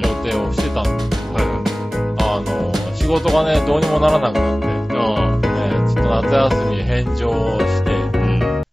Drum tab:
HH |x-x-x-x-x-x-x-x-|x-x-x-x-x-x-x-x-|----------------|----------------|
SD |o---o--oo---o---|o---o--oo---o---|----------------|----------------|
BD |o-----o-o-o-----|o-----o-o-o-----|----------------|----------------|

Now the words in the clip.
予定をしてたんですけれど、はいはい。あの、仕事がね、どうにもならなくなって、ああ。えーちょっと夏休み返上して、うん。